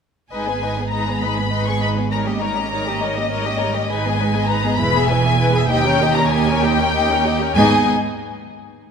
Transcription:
0.31 G#1 G#2 G#3 D#4 B4 D#5 G#5
0.46 B3 G#4 B4
0.62 G#3 D#4 B4 D#5
0.77 B3 G#4 B4
0.91 G#3 D#4 B4 D#5 A#5
1.09 B3 G#4 B4
1.21 G#3 D#4 B4 D#5 B5
1.37 B3 G#4 B4
1.52 G#3 D#4 B4 D#5
1.67 B3 G#4 B4 C#6
1.81 G#3 D#4 B4 D#5 B5
1.97 B3 G#4 B4
2.11 G3 D#4 A#4 C#5 A#5
2.27 A#3 C#4 G4 D#5
2.41 G3 D#4 A#4 C#5 A#5
2.57 A#3 C#4 G4 D#5
2.71 G3 D#4 A#4 C#5
2.86 A#3 C#4 G4 D#5
3.02 G3 D#4 A#4 C#5 D#5
3.17 A#3 C#4 G4 D#5
3.31 G3 D#4 A#4 C#5
3.45 A#3 C#4 G4 D#5
3.60 G3 D#4 A#4 C#5
3.75 A#3 C#4 G4 D#5
3.89 G#1 G#2 G#3 D#4 B4 G#5
4.06 B3 G#4 D#5
4.19 G#3 D#4 B4
4.35 B3 G#4 D#5
4.48 G#3 D#4 B4 A#5
4.64 B3 G#4 D#5
4.78 E1 E2 G#3 E4 B4 B5
4.93 B3 G#4 E5
5.08 G#3 E4 B4 G#5
5.22 B3 G#4 E5
5.38 G#3 E4 B4
5.52 B3 G#4 E5
5.68 D#2 A#3 D#4 G4 D#5 G5
5.83 C#4 G4
5.87 A#4 C#5
5.99 A#3 D#4 D#5
6.03 G4
6.14 C#4 G4 A#5
6.19 A#4 C#5
6.29 A#3 D#4 G4 D#5 G#5
6.45 C#4 G4 A#4 C#5
6.61 A#3 D#4 G4 D#5 G5
6.76 C#4 G4 C#5
6.80 A#4
6.92 A#3 D#4 G4 D#5
7.08 C#4 G4
7.12 A#4 C#5
7.24 A#3 D#4 G4 D#5
7.39 C#4 G4 A#4 C#5
7.55 G#1 G#2 B3 D#4 G#4 D#5 G#5

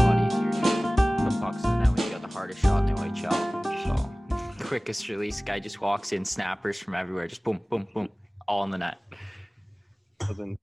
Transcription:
Already playing: A#1 D#3 G#3 A#3 F4 G4
0.30 D#3 G#3 A#3 F4, closed hi-hat
0.52 snare, closed hi-hat
0.63 F4, snare, closed hi-hat
0.84 F4, closed hi-hat
0.97 G4, kick, closed hi-hat
1.17 G#1 D#3 G#3 A#3 F4, closed hi-hat
1.30 closed hi-hat
1.52 closed hi-hat
1.63 A#1 F4, closed hi-hat
1.85 kick, closed hi-hat
1.97 snare, closed hi-hat
2.31 closed hi-hat
2.52 closed hi-hat
2.63 G1 F3 G#3 B3 G4, kick, closed hi-hat
2.96 F3 G#3 B3 G4, closed hi-hat
3.19 closed hi-hat
3.30 F4, snare, closed hi-hat
3.53 F4
3.63 G4, closed hi-hat
3.84 F1 F3 G#3 B3 G4, closed hi-hat
3.97 kick, closed hi-hat
4.30 G1 F4, kick, closed hi-hat
4.51 closed hi-hat
4.63 snare, closed hi-hat
4.96 F3 G#3 B3 G4, closed hi-hat
5.18 closed hi-hat
5.29 F1 F3 G#3 D#4 G4, kick, closed hi-hat
5.51 closed hi-hat
5.63 F3 G#3 D#4 G4, closed hi-hat
5.85 closed hi-hat
5.96 F4, snare, closed hi-hat
6.18 F4
6.30 G4, kick, closed hi-hat
6.50 F1 F3 G#3 D#4 G4, closed hi-hat
6.63 closed hi-hat
6.96 G1 F4, closed hi-hat
7.18 closed hi-hat
7.30 snare, closed hi-hat
7.52 snare
7.64 closed hi-hat
7.85 closed hi-hat

